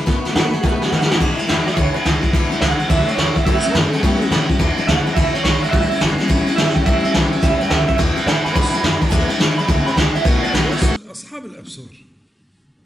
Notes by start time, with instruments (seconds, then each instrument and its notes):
Already playing: clean electric guitar B4
0.06 steel-string acoustic guitar B2 D#3 A3 B3 F#4, upright bass B2, kick, snare, closed hi-hat
0.25 steel-string acoustic guitar A3 B3 F#4, muted upright bass stroke, snare, closed hi-hat
0.35 upright bass A2, steel-string acoustic guitar D#3 A3 B3 F#4, clean electric guitar F#5, snare, closed hi-hat
0.44 clean electric guitar B4
0.52 steel-string acoustic guitar A3 B3 F#4, clean electric guitar G#4, muted upright bass stroke, closed hi-hat
0.63 steel-string acoustic guitar B2 D#3 A3 B3 F#4, upright bass B2, clean electric guitar F#5, kick, closed hi-hat
0.72 clean electric guitar B4
0.81 steel-string acoustic guitar A3 B3 F#4, clean electric guitar G#4, muted upright bass stroke, snare, closed hi-hat
0.91 steel-string acoustic guitar D#3 A3 B3 F#4, upright bass D#3, clean electric guitar F#5, snare
1.01 clean electric guitar F#5, snare
1.10 steel-string acoustic guitar A3 B3 F#4, muted upright bass stroke, snare
1.20 steel-string acoustic guitar E2 B2 E3 G#3 D4 E4, upright bass B2, kick, crash
1.37 steel-string acoustic guitar E3 G#3 D4 E4, muted upright bass stroke, ride
1.47 upright bass E2, steel-string acoustic guitar E3 G#3 D4 E4, snare, ride
1.66 steel-string acoustic guitar E3 G#3 D4 E4, clean electric guitar G#4 E5, snare, ride
1.76 upright bass D2, steel-string acoustic guitar E2 B2 E3 G#3 D4 E4, clean electric guitar E4 C#5, kick, ride
1.94 steel-string acoustic guitar E3 G#3 D4 E4, clean electric guitar B4, muted upright bass stroke, ride
2.04 upright bass C#2, steel-string acoustic guitar E3 G#3 D4 E4, snare, ride
2.22 steel-string acoustic guitar E3 G#3 D4 E4, muted upright bass stroke, kick, ride
2.33 upright bass B1, steel-string acoustic guitar E2 B2 E3 G#3 D4 E4, kick, ride
2.51 steel-string acoustic guitar E3 G#3 D4 E4, ride
2.61 upright bass C#2, steel-string acoustic guitar E3 G#3 D4 E4, clean electric guitar F#5, snare, ride
2.79 steel-string acoustic guitar E3 G#3 D4 E4, ride
2.89 upright bass D2, steel-string acoustic guitar E2 B2 E3 G#3 D4 E4, clean electric guitar E5, kick, ride
3.06 steel-string acoustic guitar E3 G#3 D4 E4, clean electric guitar C#5, ride
3.17 upright bass E2, steel-string acoustic guitar E3 G#3 D4 E4, clean electric guitar C#5, snare, ride
3.34 steel-string acoustic guitar E3 G#3 D4 E4, clean electric guitar E5, kick, ride
3.45 steel-string acoustic guitar A2 E3 G3 C#4 E4, upright bass A2, clean electric guitar E5, kick, ride
3.63 steel-string acoustic guitar G3 C#4 E4, muted upright bass stroke, ride
3.73 upright bass F#2, steel-string acoustic guitar E3 G3 C#4 E4, snare, ride
3.92 steel-string acoustic guitar G3 C#4 E4, ride
4.03 upright bass G2, steel-string acoustic guitar A2 E3 G3 C#4 E4, kick, ride
4.20 steel-string acoustic guitar G3 C#4 E4, muted upright bass stroke, ride
4.31 upright bass A2, steel-string acoustic guitar E3 G3 C#4 E4, snare, ride
4.49 steel-string acoustic guitar G3 C#4 E4, muted upright bass stroke, kick, ride
4.59 steel-string acoustic guitar E2 B2 E3 G#3 D4 E4, upright bass E2, kick, ride
4.76 steel-string acoustic guitar E3 G#3 D4 E4, muted upright bass stroke, ride
4.87 upright bass D2, steel-string acoustic guitar E3 G#3 D4 E4, clean electric guitar F#5, snare, ride
5.05 steel-string acoustic guitar E3 G#3 D4 E4, muted upright bass stroke, ride
5.14 upright bass C#2, steel-string acoustic guitar E2 B2 E3 G#3 D4 E4, clean electric guitar E5, kick, ride
5.33 steel-string acoustic guitar E3 G#3 D4 E4, clean electric guitar C#5, ride
5.44 upright bass B1, steel-string acoustic guitar E3 G#3 D4 E4, clean electric guitar C#5, snare, ride
5.62 steel-string acoustic guitar E3 G#3 D4 E4, clean electric guitar E5, ride
5.71 upright bass A1, steel-string acoustic guitar A2 E3 G3 C#4 E4, clean electric guitar E5, kick, ride
5.90 steel-string acoustic guitar G3 C#4 E4, ride
6.00 upright bass G1, steel-string acoustic guitar E3 G3 C#4 E4, snare, ride
6.18 steel-string acoustic guitar G3 C#4 E4, muted upright bass stroke, snare, ride
6.28 upright bass A1, steel-string acoustic guitar A2 E3 G3 C#4 E4, kick, ride
6.47 steel-string acoustic guitar G3 C#4 E4, ride
6.56 upright bass G#1, steel-string acoustic guitar E3 G3 C#4 E4, clean electric guitar E5, snare, ride
6.75 steel-string acoustic guitar G3 C#4 E4, clean electric guitar G5, kick, ride
6.85 upright bass A1, steel-string acoustic guitar A2 E3 G3 C#4 E4, clean electric guitar E5, kick, ride
7.03 steel-string acoustic guitar G3 C#4 E4, clean electric guitar E5, muted upright bass stroke, ride
7.13 upright bass B1, steel-string acoustic guitar E3 G3 C#4 E4, clean electric guitar G5, snare, ride
7.32 steel-string acoustic guitar G3 C#4 E4, clean electric guitar E5, ride
7.43 upright bass C#2, steel-string acoustic guitar A2 E3 G3 C#4 E4, clean electric guitar E5, kick, ride
7.60 steel-string acoustic guitar G3 C#4 E4, clean electric guitar G5, muted upright bass stroke, ride
7.70 upright bass D2, steel-string acoustic guitar E3 G3 C#4 E4, clean electric guitar E5, snare, ride
7.87 steel-string acoustic guitar G3 C#4 E4, clean electric guitar E5, kick, ride
7.98 steel-string acoustic guitar E2 B2 E3 G#3 D4 E4, upright bass E2, kick, ride
8.15 steel-string acoustic guitar E3 G#3 D4 E4, muted upright bass stroke, ride
8.26 upright bass A2, steel-string acoustic guitar E3 G#3 D4 E4, clean electric guitar E5 G#5, snare, ride
8.44 steel-string acoustic guitar E3 G#3 D4 E4, clean electric guitar G#5 B5, muted upright bass stroke, snare, ride
8.55 steel-string acoustic guitar E2 B2 E3 G#3 D4 E4, upright bass G#2, clean electric guitar B5, kick, ride
8.73 steel-string acoustic guitar E3 G#3 D4 E4, muted upright bass stroke, ride
8.83 upright bass F#2, steel-string acoustic guitar E3 G#3 D4 E4, snare, ride
9.01 steel-string acoustic guitar E3 G#3 D4 E4, kick, ride
9.11 steel-string acoustic guitar E2 B2 E3 G#3 D4 E4, upright bass E2, kick, ride
9.28 steel-string acoustic guitar E3 G#3 D4 E4, muted upright bass stroke, ride
9.39 upright bass D#2, steel-string acoustic guitar E3 G#3 D4 E4, snare, ride
9.57 steel-string acoustic guitar E3 G#3 D4 E4, clean electric guitar B5, muted upright bass stroke, ride
9.68 upright bass D2, steel-string acoustic guitar E2 B2 E3 G#3 D4 E4, clean electric guitar G5, kick, ride
9.86 steel-string acoustic guitar G#3 D4 E4, clean electric guitar B5, ride
9.96 upright bass C#2, steel-string acoustic guitar E3 G#3 D4 E4, clean electric guitar G5, snare, ride
10.14 steel-string acoustic guitar E3 G#3 D4 E4, clean electric guitar E5, muted upright bass stroke, ride
10.24 upright bass B1, steel-string acoustic guitar B2 D#3 A3 B3 F#4, clean electric guitar B4, kick, ride
10.42 steel-string acoustic guitar A3 B3 F#4, clean electric guitar D5, ride
10.52 upright bass A#1, steel-string acoustic guitar D#3 A3 B3 F#4, clean electric guitar B4, snare, ride
10.70 steel-string acoustic guitar A3 B3 F#4, clean electric guitar A4, ride
10.81 upright bass A1, steel-string acoustic guitar B2 D#3 A3 B3 F#4, clean electric guitar G4, kick, ride